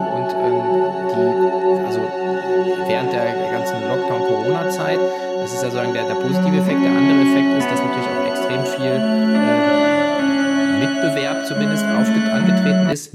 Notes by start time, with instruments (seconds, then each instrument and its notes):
Already playing: ambient pad F#4 C#5 E5 G#5 A5, synth texture F#6
1.12 ambient pad F#5
5.83 synth texture F#6
6.26 cello F#3
6.41 ambient pad E5
6.69 cello C#4
7.60 cello B3
8.92 cello A3
9.34 cello D4
10.19 cello C#4
11.53 cello G#3
11.95 cello A3
12.40 cello F#3
12.86 cello E3